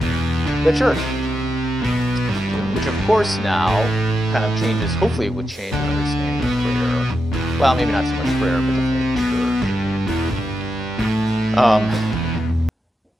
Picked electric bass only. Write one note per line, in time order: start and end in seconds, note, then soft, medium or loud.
0.01 0.44 E1 loud
0.47 0.90 D2 medium
0.92 1.80 C2 medium
1.84 2.27 B1 loud
2.29 2.72 G1 loud
2.76 2.97 E1 medium
2.99 3.64 G1 medium
3.67 4.77 A1 loud
4.82 5.02 E1 medium
5.03 5.46 E1 medium
5.73 6.38 D2 medium
6.42 7.06 B1 medium
7.10 7.31 E1 medium
7.33 7.75 E1 loud
7.79 8.21 D2 medium
8.26 9.12 C2 loud
9.16 9.59 B1 loud
9.62 10.04 G1 loud
10.08 10.29 E1 medium
10.31 10.95 G1 loud
10.99 12.09 A1 loud
12.13 12.34 E1 medium
12.36 12.69 E1 medium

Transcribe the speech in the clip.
The church. Which, of course, now kind of changes, hopefully, it would change our understanding of prayer. Well, maybe not so much prayer, but definitely the church. Um,